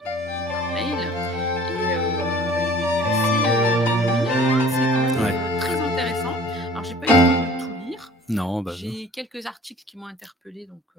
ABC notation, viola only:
X:1
M:4/4
L:1/8
Q:1/4=138
K:F
V:1 name="Viola"
d4 c2 c2 | A2 d6- | d4 c2 c2 | A6- A z |
C z6 z |]